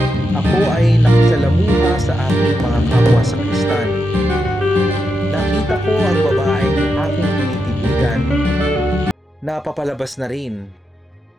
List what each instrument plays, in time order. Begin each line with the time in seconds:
0.14 fingered electric bass G2, low conga, long guiro
0.29 high conga
0.44 fingered electric bass D#2, transistor combo organ D#4 G4 A4, high conga, low conga, short guiro
0.61 short guiro
0.76 fingered electric bass A#1, long guiro
1.06 transistor combo organ D4 F4 A#4, high conga, short guiro
1.22 short guiro
1.37 fingered electric bass F2, low conga, long guiro
1.67 fingered electric bass D2, transistor combo organ D4 F4 A#4, high conga, short guiro
1.83 short guiro
1.99 fingered electric bass G1, low conga, long guiro
2.29 transistor combo organ D4 G4 A#4, high conga, short guiro
2.45 short guiro
2.60 fingered electric bass D2, low conga, long guiro
2.75 low conga
2.91 fingered electric bass A#1, transistor combo organ D4 G4 A#4, low conga, short guiro
3.06 low conga, short guiro
3.22 fingered electric bass G1, alto saxophone C4, long guiro
3.38 alto saxophone D4
3.52 transistor combo organ D4 G4 A#4, high conga, short guiro
3.68 alto saxophone A4, short guiro
3.83 fingered electric bass G1, alto saxophone G4, long guiro
4.14 fingered electric bass D2, transistor combo organ D4 G4 C5, high conga, short guiro
4.29 alto saxophone F#4, short guiro
4.45 fingered electric bass G1, alto saxophone F#4, long guiro
4.61 alto saxophone G4
4.75 transistor combo organ D4 G4 C5, high conga, short guiro
4.91 alto saxophone D4, short guiro
5.07 fingered electric bass G1, long guiro
5.22 high conga
5.36 fingered electric bass D2, transistor combo organ D4 G4 A4, high conga, short guiro
5.53 short guiro
5.68 fingered electric bass G1, alto saxophone F#4, long guiro
5.84 alto saxophone G4
5.98 transistor combo organ D4 G4 A4, high conga, short guiro
6.14 alto saxophone A#4, short guiro
6.30 fingered electric bass G1, alto saxophone G4, long guiro
6.45 alto saxophone G4, high conga
6.60 fingered electric bass D2, transistor combo organ D4 G4 A#4, alto saxophone G4, high conga, short guiro
6.76 alto saxophone D4, short guiro
6.92 fingered electric bass G1, long guiro
7.08 alto saxophone D#4
7.22 transistor combo organ D4 G4 A4, alto saxophone D4, high conga, short guiro
7.38 alto saxophone C4, short guiro
7.53 fingered electric bass G1, alto saxophone D4, high conga, long guiro
7.68 low conga
7.83 fingered electric bass D2, transistor combo organ D4 G4 A#4, low conga, short guiro
7.99 low conga, short guiro
8.15 fingered electric bass D2, alto saxophone C4, long guiro
8.30 alto saxophone D4
8.44 transistor combo organ D4 F#4 A4, high conga, short guiro
8.61 alto saxophone A4, short guiro
8.76 fingered electric bass D2, alto saxophone F#4, long guiro
8.92 high conga
9.06 fingered electric bass A1, transistor combo organ D4 F#4 A4, alto saxophone F#4, high conga, short guiro